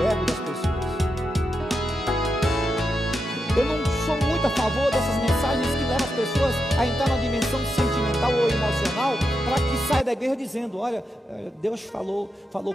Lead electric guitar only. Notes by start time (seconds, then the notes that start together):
Already playing: F#4
1.72 G#4
2.44 A4
2.79 C#5
3.15 B4
3.50 A4
4.22 C#5
4.58 C#5
4.93 E5
5.29 D5
5.64 D5
6.36 C#5
6.71 D5
7.07 E5
7.44 G#4
8.15 B4
8.51 C#5
8.87 B4
9.23 G#4
9.94 C#5